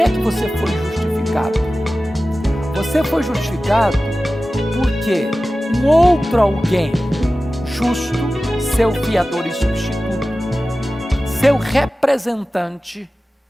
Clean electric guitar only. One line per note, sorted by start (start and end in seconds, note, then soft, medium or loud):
0.05 0.62 B2 medium
0.05 0.63 F#3 medium
0.05 0.65 A3 medium
0.05 0.66 E4 medium
0.63 1.22 B2 medium
0.63 1.24 F#3 medium
0.63 1.26 A3 medium
0.63 1.28 E4 medium
1.23 2.44 B2 medium
1.23 2.45 F#3 medium
1.27 2.45 A3 medium
1.27 2.45 E4 medium
2.44 3.02 C#3 medium
2.44 3.04 B3 medium
2.44 3.05 E4 medium
2.44 3.06 G#4 medium
3.03 3.64 C#3 medium
3.03 3.65 B3 medium
3.03 3.66 E4 medium
3.03 3.67 G#4 medium
3.65 4.55 C#3 medium
3.65 4.56 B3 medium
3.65 4.54 E4 medium
3.65 4.52 G#4 medium
4.53 6.04 C#4 medium
4.53 6.05 G#4 medium
4.53 6.06 B4 medium
4.58 6.02 A3 medium
6.04 6.62 A3 medium
6.04 6.64 C#4 medium
6.04 6.66 G#4 medium
6.04 6.66 B4 medium
6.63 7.22 A3 medium
6.63 7.23 C#4 medium
6.63 7.25 G#4 medium
6.63 8.45 B4 medium
7.21 8.41 C#3 medium
7.21 8.42 F#3 medium
7.21 8.43 B3 medium
7.25 8.44 E4 medium
8.42 9.32 C#3 medium
8.42 9.33 F#3 medium
8.42 9.31 B3 medium
8.42 9.30 E4 medium
9.31 9.61 F#3 soft
9.31 9.62 B3 soft
9.31 9.61 E4 medium
9.60 10.51 A2 medium
9.60 10.54 F#3 medium
9.60 10.52 C#4 medium
9.60 10.51 E4 medium
10.51 10.79 F#3 soft
10.51 10.81 C#4 soft
10.51 10.81 E4 medium
10.78 11.90 A2 medium
10.78 11.90 F#3 medium
10.78 11.90 C#4 medium
10.84 11.90 E4 medium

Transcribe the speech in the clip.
é que você foi justificado? Você foi justificado porque um outro alguém justo, seu fiador e substituto, seu representante,